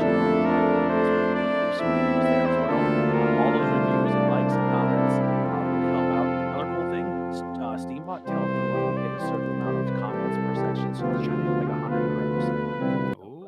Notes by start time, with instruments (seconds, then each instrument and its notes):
0.01 tuba F2, french horn A3, trombone D4, trumpet D4 A4
0.45 trumpet A#4
0.89 trombone A3, trumpet C5
1.35 trumpet D5
1.79 tuba E2, french horn C4, trombone C4, trumpet E4 E5
2.24 trumpet E5
2.46 trumpet C5
2.68 tuba D2, french horn A#3, trombone D4, trumpet F4 A4
3.14 trumpet A#4
3.60 tuba C2, french horn A3, trumpet C5
4.05 trumpet D5
4.29 trumpet C5
4.51 french horn C4, trumpet E4 A#4
4.97 trumpet A4
5.21 trumpet G4
5.44 tuba F2, trombone C4, trumpet F4 A4
8.26 tuba C2, trombone E3, french horn G3, trumpet G4 C5
8.73 trombone E3, french horn G3, trumpet G4
8.97 trumpet D5
9.19 tuba C2, trombone E3, french horn G3, trumpet G4 C5
9.65 trombone E3, french horn G3, trumpet G4
9.87 trumpet B4
10.08 tuba C2, trombone E3, french horn G3, trumpet G4 A4
10.55 trombone E3, french horn G3, trumpet G4
10.77 trumpet G4
10.99 tuba D2, trombone F3, french horn B3, trumpet F4
11.45 trombone F3, french horn B3, trumpet F4
11.68 trumpet A4
11.88 tuba D2, trombone F3, french horn B3, trumpet F4 B4
12.35 trombone F3, french horn B3, trumpet F4
12.79 tuba C2, trombone G3, french horn C4, trumpet E4